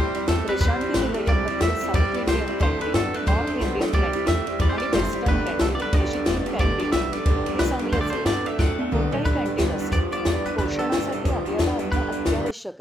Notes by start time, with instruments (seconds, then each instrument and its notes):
Already playing: clean electric guitar C3 G3 C5, steel-string acoustic guitar C3 G3 C4 E4 G4
0.14 clean electric guitar C3 G3, steel-string acoustic guitar C4 E4 G4, muted upright bass stroke, ride
0.26 upright bass E2, clean electric guitar C3 A3 A4, steel-string acoustic guitar G3 C4 E4 G4, snare, ride
0.46 clean electric guitar C3 G3 B4, steel-string acoustic guitar C4 E4 G4, muted upright bass stroke, ride
0.60 upright bass E2, steel-string acoustic guitar C3 G3 C4 E4 G4, clean electric guitar C3 G3 C5, kick, ride
0.80 clean electric guitar C3 G3, steel-string acoustic guitar C4 E4 G4, muted upright bass stroke, ride
0.93 upright bass A1, clean electric guitar C3 A3, steel-string acoustic guitar G3 C4 E4 G4, snare, ride
0.98 clean electric guitar B4
1.13 clean electric guitar C3 G3, steel-string acoustic guitar C4 E4 G4, ride
1.26 upright bass C2, steel-string acoustic guitar C3 G3 C4 E4 G4, clean electric guitar C3 G3 D5, kick, ride
1.46 clean electric guitar C3 G3, steel-string acoustic guitar C4 E4 G4, muted upright bass stroke, ride
1.60 upright bass E2, clean electric guitar C3 A3 E5, steel-string acoustic guitar G3 C4 E4 G4, snare, ride
1.81 clean electric guitar C3 G3, steel-string acoustic guitar C4 E4 G4, muted upright bass stroke, ride
1.93 upright bass E2, steel-string acoustic guitar C3 G3 C4 E4 G4, clean electric guitar C3 G3 D5, kick, ride
2.14 clean electric guitar C3 G3 D5, steel-string acoustic guitar C4 E4 G4, muted upright bass stroke, ride
2.26 upright bass C2, clean electric guitar C3 A3 C5, steel-string acoustic guitar G3 C4 E4 G4, snare, ride
2.46 clean electric guitar C3 G3, steel-string acoustic guitar C4 E4 G4, muted upright bass stroke, ride
2.59 upright bass D2, steel-string acoustic guitar D3 F#3 C4 D4 A4, clean electric guitar D3 A3 C5, kick, ride
2.79 clean electric guitar D3 A3 B4, steel-string acoustic guitar C4 D4 A4, muted upright bass stroke, ride
2.93 upright bass G2, clean electric guitar D3 B3 A4, steel-string acoustic guitar F#3 C4 D4 A4, snare, ride
3.13 clean electric guitar D3 A3 B4, steel-string acoustic guitar C4 D4 A4, ride
3.26 upright bass F#2, steel-string acoustic guitar D3 F#3 C4 D4 A4, clean electric guitar D3 A3 C5, kick, ride
3.46 clean electric guitar D3 A3, steel-string acoustic guitar C4 D4 A4, muted upright bass stroke, ride
3.59 upright bass B1, clean electric guitar D3 B3, steel-string acoustic guitar F#3 C4 D4 A4, snare
3.79 clean electric guitar D3 A3, steel-string acoustic guitar C4 D4 A4, muted upright bass stroke, snare
3.93 upright bass C2, steel-string acoustic guitar C3 G3 C4 E4 G4, clean electric guitar C3 G3 D5, kick, ride
4.13 clean electric guitar C3 G3, steel-string acoustic guitar C4 E4 G4, muted upright bass stroke, ride
4.26 upright bass E2, clean electric guitar C3 A3 E5, steel-string acoustic guitar G3 C4 E4 G4, snare, ride
4.46 clean electric guitar C3 G3, steel-string acoustic guitar C4 E4 G4, muted upright bass stroke, ride
4.59 upright bass E2, steel-string acoustic guitar C3 G3 C4 E4 G4, clean electric guitar C3 G3 D5, kick, ride
4.70 clean electric guitar C5
4.78 clean electric guitar C3 G3 D5, steel-string acoustic guitar C4 E4 G4, muted upright bass stroke, ride
4.93 upright bass F#1, clean electric guitar C3 A3 C5, steel-string acoustic guitar G3 C4 E4 G4, snare, ride
5.13 clean electric guitar C3 G3, steel-string acoustic guitar C4 E4 G4, muted upright bass stroke, ride
5.26 upright bass G1, steel-string acoustic guitar G2 D3 G3 B3 D4 G4, clean electric guitar G2 D3 B4, kick, ride
5.46 clean electric guitar G2 D3, steel-string acoustic guitar G3 B3 D4 G4, ride
5.59 upright bass C2, clean electric guitar G2 E3 A4, steel-string acoustic guitar G3 B3 D4 G4, snare, ride
5.75 steel-string acoustic guitar G4, clean electric guitar D5
5.79 clean electric guitar G2 D3 B4, steel-string acoustic guitar G3 B3 D4, ride
5.92 upright bass B1, steel-string acoustic guitar G2 D3 G3 B3 D4 G4, clean electric guitar G2 D3 D5, kick, ride
6.12 clean electric guitar G2 D3, steel-string acoustic guitar G3 B3 D4 G4, muted upright bass stroke, ride
6.25 upright bass E1, clean electric guitar G2 E3, steel-string acoustic guitar G3 B3 D4 G4, snare, ride
6.46 clean electric guitar G2 D3, steel-string acoustic guitar G3 B3 D4 G4, muted upright bass stroke, ride
6.58 upright bass G1, steel-string acoustic guitar G2 D3 G3 B3 D4 G4, clean electric guitar G2 D3 D5, kick, ride
6.79 clean electric guitar G2 D3 D5, steel-string acoustic guitar G3 B3 D4 G4, muted upright bass stroke, ride
6.92 upright bass B1, clean electric guitar G2 E3 E5, steel-string acoustic guitar G3 B3 D4 G4, snare, ride
7.13 clean electric guitar G2 D3 D5, steel-string acoustic guitar G3 B3 D4 G4, muted upright bass stroke, ride
7.25 upright bass B1, steel-string acoustic guitar G2 D3 G3 B3 D4 G4, clean electric guitar G2 D3, kick, ride
7.46 clean electric guitar G2 D3, steel-string acoustic guitar G3 B3 D4 G4, muted upright bass stroke, ride
7.59 upright bass C2, clean electric guitar G2 E3 B4, steel-string acoustic guitar G3 B3 D4 G4, snare, ride
7.79 clean electric guitar G2 D3, steel-string acoustic guitar G3 B3 D4 G4, muted upright bass stroke, ride
7.92 upright bass D2, clean electric guitar D3 A3 C5, steel-string acoustic guitar D3 F#3 C4 D4 A4, kick, ride
8.01 clean electric guitar D5
8.10 clean electric guitar D3 A3 C5, steel-string acoustic guitar D4 A4, muted upright bass stroke, ride
8.15 steel-string acoustic guitar C4
8.25 upright bass G2, clean electric guitar D3 B3 D5, steel-string acoustic guitar F#3 C4 D4 A4, snare, ride
8.45 clean electric guitar D3 A3 E5, steel-string acoustic guitar C4 D4 A4, muted upright bass stroke, ride
8.58 upright bass F#2, steel-string acoustic guitar D3 F#3 C4 D4 A4, clean electric guitar D3 A3 F#5, kick, snare
8.78 clean electric guitar D3 A3, steel-string acoustic guitar C4 D4 A4, muted upright bass stroke, high tom
8.91 upright bass C2, clean electric guitar D3 B3, steel-string acoustic guitar F#3 C4 D4 A4, mid tom
9.11 clean electric guitar D3 A3, steel-string acoustic guitar C4 D4 A4, floor tom
9.25 upright bass G1, steel-string acoustic guitar G2 D3 G3 B3 D4 G4, clean electric guitar G2 D3 B4, kick, closed hi-hat
9.45 upright bass C2, clean electric guitar G2 D3, steel-string acoustic guitar G3 B3 D4 G4, closed hi-hat
9.58 upright bass D2, steel-string acoustic guitar G2 D3 G3 B3 D4 G4, clean electric guitar G2 E3, snare, closed hi-hat
9.78 clean electric guitar G2 E3, steel-string acoustic guitar G3 B3 D4 G4, muted upright bass stroke, closed hi-hat
9.91 upright bass E2, clean electric guitar G2 F3 D5, steel-string acoustic guitar G3 B3 D4 G4, kick, closed hi-hat
10.11 clean electric guitar G2 F3 D5, steel-string acoustic guitar G3 B3 D4 G4, muted upright bass stroke, closed hi-hat
10.25 upright bass E2, steel-string acoustic guitar G2 D3 G3 B3 D4 G4, clean electric guitar G2 E3, snare, closed hi-hat
10.45 clean electric guitar G2 E3 B4, steel-string acoustic guitar G3 B3 D4 G4, muted upright bass stroke, closed hi-hat
10.58 upright bass D2, steel-string acoustic guitar G2 D3 G3 B3 D4 G4, clean electric guitar G2 D3 B4, kick, closed hi-hat
10.78 clean electric guitar G2 D3 A4, steel-string acoustic guitar G3 B3 D4 G4, muted upright bass stroke, closed hi-hat
10.91 upright bass D2, steel-string acoustic guitar G2 D3 G3 B3 D4 G4, clean electric guitar G2 E3, snare, closed hi-hat
11.11 upright bass B1, clean electric guitar G2 E3, steel-string acoustic guitar G3 B3 D4 G4, closed hi-hat
11.24 upright bass D2, clean electric guitar G2 F3, steel-string acoustic guitar G3 B3 D4 G4, kick, closed hi-hat
11.45 clean electric guitar G2 F3, steel-string acoustic guitar G3 B3 D4 G4, muted upright bass stroke, closed hi-hat
11.58 upright bass E2, clean electric guitar G2 E3, steel-string acoustic guitar G2 D3 G3 B3 D4 G4, snare, closed hi-hat
11.78 clean electric guitar G2 E3, steel-string acoustic guitar G3 B3 D4 G4, muted upright bass stroke, closed hi-hat
11.92 upright bass G1, clean electric guitar G2 D3 B4, steel-string acoustic guitar G2 D3 G3 B3 D4 G4, kick, closed hi-hat
12.11 upright bass C2, clean electric guitar G2 D3, steel-string acoustic guitar G3 B3 D4 G4, closed hi-hat
12.25 upright bass D2, steel-string acoustic guitar G2 D3 G3 B3 D4 G4, clean electric guitar G2 E3, snare, closed hi-hat
12.45 clean electric guitar G2 E3, steel-string acoustic guitar G3 B3 D4 G4, muted upright bass stroke, closed hi-hat